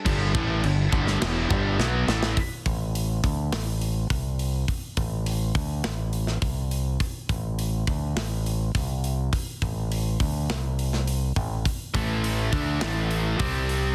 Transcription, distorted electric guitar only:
\new Staff \with { instrumentName = "Distorted electric guitar" } { \clef bass \time 4/4 \key g \lydian \tempo 4 = 103 <g, d g>8 <a, e a>8 <g, d>8 <g, d g>8 <e, b, e>8 <g, d g>8 <b, fis b>8 <a, e a>8 | r1 | r1 | r1 |
r1 | r8 <a, e a>4 <d a d'>8 <a, e a>4 <c g c'>4 | }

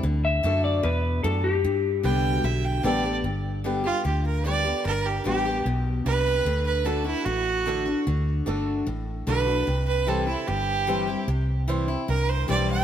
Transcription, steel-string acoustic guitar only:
\new Staff \with { instrumentName = "Steel-string acoustic guitar" } { \time 4/4 \key g \major \tempo 4 = 149 << { r4 <d a d' fis'>4 r2 | r4 <d g b g'>4 r4 <d g b g'>8 <b g'>8 | r4 <d g b g'>8 <b g'>8 r4 <d g b g'>8 <b g'>8 | r4 <d g b g'>8 <b g'>8 r2 |
r4 <d a d' fis'>8 <d' fis'>8 r4 <d a d' fis'>8 <d' fis'>8 | r4 <d a d' fis'>4 r4 <d a d' fis'>8 <d' fis'>8 | r4 <e g c' e'>8 <c' e'>8 r4 <e g c' e'>8 <c' e'>8 | r4 <e g c' e'>8 <c' e'>8 r4 <e g c' e'>4 | } \\ { d2 b,4 a,4 | g,2 d2 | g,2 d2 | g,2 b,4 c4 |
d2 a,2 | d2 a,2 | c2 g,2 | c2 g,2 | } >> }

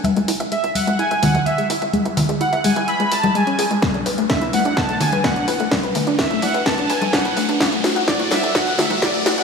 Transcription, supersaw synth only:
\new Staff \with { instrumentName = "Supersaw synth" } { \time 4/4 \key b \dorian \tempo 4 = 127 r4 e''8 fis''8 gis''8 fis''8 e''8 r8 | r4 fis''8 gis''8 b''8 a''8 gis''8 r8 | r4 e''8 fis''8 a''8 gis''8 fis''8 r8 | r4 e''8 fis''8 a''8 gis''8 fis''8 r8 |
r4 d''8 e''8 fis''8 e''8 d''8 r8 | }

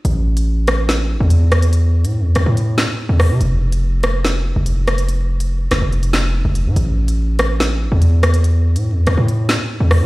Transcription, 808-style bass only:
\new Staff \with { instrumentName = "808-style bass" } { \clef bass \time 4/4 \key c \major \tempo 4 = 143 a,,2~ a,,8. e,4~ e,16~ | e,8. a,16. e,16. e,16 a,4 r8 e,8 c16 | f,,2~ f,,8. f,,4~ f,,16~ | f,,4. f,,16 f,,4. f,,8 a,16 |
a,,2~ a,,8. e,4~ e,16~ | e,8. a,16. e,16. e,16 a,4 r8 e,8 c16 | }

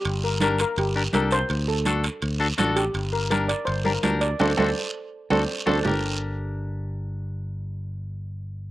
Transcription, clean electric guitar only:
\new Staff \with { instrumentName = "Clean electric guitar" } { \time 4/4 \key g \minor \tempo 4 = 165 r4 <d' g' bes'>8 r4 <d' g' bes'>8 <d' g' a'>8 r8 | r4 <d' fis' a'>8 r4 <d' fis' a'>8 <d' fis' a'>8 r8 | r4 <d' g' bes'>8 r4 <d' g' bes'>8 <d' g' bes'>8 r8 | <d' fis' a'>8 <d' fis' a'>8 r4. <d' fis' a'>8 r8 <d' fis' a'>8 |
<d' g' bes'>1~ | <d' g' bes'>1 | }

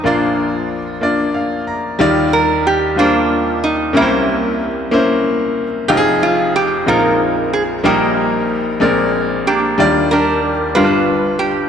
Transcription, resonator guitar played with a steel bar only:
\new Staff \with { instrumentName = "Resonator guitar played with a steel bar" } { \time 6/8 \key ees \major \tempo 4. = 62 << { f'2~ f'8 r8 | r8 bes'8 g'8 f'4 ees'8 | e'4 r2 | r8 f'8 g'8 bes'4 aes'8 |
g'2 r8 g'8~ | g'8 bes'4 b'4 g'8 | } \\ { <bes d'>2~ <bes d'>8 r8 | r4. <bes d'>4. | <g bes>4. r4. | r4. <ees' f'>4. |
<bes ees'>2 r8 <bes d'>8~ | <bes d'>8 <d' g'>4 <d' f'>4. | } >> }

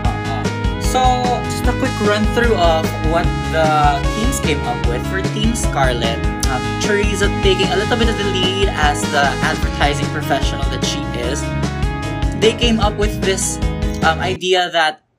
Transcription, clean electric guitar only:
\new Staff \with { instrumentName = "Clean electric guitar" } { \time 4/4 \key gis \minor \tempo 4 = 150 gis,8 b8 dis'8 gis'8 dis'8 gis'8 dis'8 b8 | gis,8 b8 dis'8 gis'8 dis'8 gis'8 dis'8 b8 | cis8 cis'8 dis'8 gis'8 dis'8 gis'8 dis'8 cis'8 | cis8 cis'8 dis'8 gis'8 dis'8 gis'8 dis'8 gis,8 |
gis,8 b8 dis'8 gis'8 dis'8 gis'8 dis'8 b8 | gis,8 b8 dis'8 gis'8 dis'8 gis'8 dis'8 b8 | cis8 dis'8 cis'8 gis'8 dis'8 cis'8 dis'8 cis'8 | cis8 dis'8 cis'8 gis'8 dis'8 cis'8 dis'8 gis,8 |
gis,8 dis'8 b8 gis'8 dis'8 b8 dis'8 b8 | }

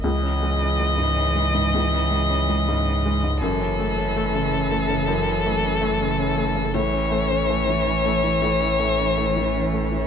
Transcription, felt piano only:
\new Staff \with { instrumentName = "Felt piano" } { \time 3/4 \key cis \minor \tempo 4 = 107 \tuplet 3/2 { cis,8 cis'8 gis8 cis'8 gis8 gis,8 cis'8 gis8 gis,8 } | \tuplet 3/2 { cis,8 cis'8 gis8 cis'8 gis8 gis,8 cis'8 gis8 gis,8 } | \tuplet 3/2 { fis,8 cis'8 a8 cis'8 a8 cis8 cis'8 a8 cis8 } | \tuplet 3/2 { fis,8 cis'8 a8 cis'8 a8 cis8 cis'8 a8 cis8 } |
\tuplet 3/2 { a,8 cis'8 a8 cis'8 a8 e8 cis'8 a8 e8 } | \tuplet 3/2 { a,8 cis'8 a8 cis'8 a8 e8 cis'8 a8 e8 } | }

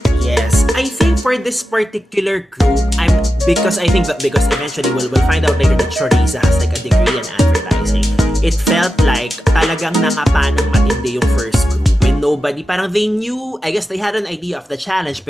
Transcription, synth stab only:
\new Staff \with { instrumentName = "Synth stab" } { \time 4/4 \key des \mixolydian \tempo 4 = 94 <aes des' f' des''>8. <aes des' f' des''>16 r8 <aes des' f' des''>16 r2 r16 | <aes des' f' bes'>8. <aes des' f' bes'>16 r8 <aes des' f' bes'>16 r16 <aes des' f' bes'>16 r8 <aes des' f' bes'>16 r8 <aes des' f' bes'>16 r16 | <ges des' ees' bes'>8. <ges des' ees' bes'>16 r8 <ges des' ees' bes'>16 r16 <ges des' ees' bes'>16 r8 <ges des' ees' bes'>16 r8 <ges des' ees' bes'>16 r16 | <aes ces' ees' bes'>8. <aes ces' ees' bes'>16 r8 <aes ces' ees' bes'>16 r16 <aes ces' ees' bes'>16 r8 <aes ces' ees' bes'>16 r8 <aes ces' ees' bes'>16 r16 |
<aes des' f' des''>8. <aes des' f' des''>16 r8 <aes des' f' des''>16 r16 <aes des' f' des''>16 r8 <aes des' f' des''>16 r4 | }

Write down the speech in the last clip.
Yes. I think for this particular group, I'm because I think that because eventually we'll we'll find out later that Choriza has like a degree in advertising. It felt like talagang nangapa ng matindi yung first group. I mean, nobody, parang they knew, I guess they had an idea of the challenge